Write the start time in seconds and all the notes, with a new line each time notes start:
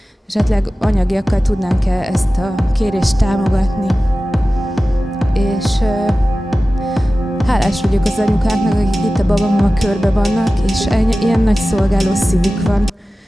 0.40 F3 C4, kick
0.83 kick
1.27 kick
1.71 kick
2.15 kick
2.59 kick
3.02 kick
3.46 kick
3.90 kick
4.34 kick
4.78 kick
5.21 kick
5.65 kick
6.09 kick
6.53 kick
6.97 kick
7.40 kick
7.52 G#3
7.62 F3, open hi-hat
7.84 G#3, kick
7.96 F3
8.06 open hi-hat
8.17 G#3
8.28 F3, kick
8.50 G#3, open hi-hat
8.61 F3
8.72 kick
8.83 G#3
8.94 F3, open hi-hat
9.16 G#3, kick
9.27 F3
9.37 open hi-hat
9.49 G#3
9.59 F3, kick
9.81 G#3, open hi-hat
9.93 F3
10.03 kick
10.14 G#3
10.25 F3, open hi-hat
10.47 G#3, kick, open hi-hat
10.58 F3
10.69 open hi-hat
10.80 G#3
10.91 F3, kick
11.13 G#3, open hi-hat
11.24 F3
11.35 kick
11.46 G#3
11.56 F3, open hi-hat
11.78 G#3, kick
11.90 F3
12.00 open hi-hat
12.12 G#3
12.22 F3, kick
12.44 G#3, open hi-hat
12.55 F3
12.66 kick
12.77 G#3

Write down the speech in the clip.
esetleg anyagiakkal tudnánk-e ezt a kérést támogatni. És hálás vagyok az anyukáknak, akik itt a babamama körbe vannak, és ilyen nagy szolgáló szívük van.